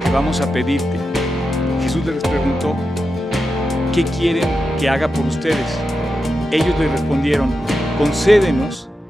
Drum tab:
HH |xxxxxx|xxxxxx|xxxxxx|xxxxxx|
SD |---o--|---o--|---o--|---o--|
BD |o-----|o-----|o-----|o-o---|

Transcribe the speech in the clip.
que vamos a pedirte. Jesús les preguntó, ¿qué quieren que haga por ustedes? Ellos le respondieron, concédenos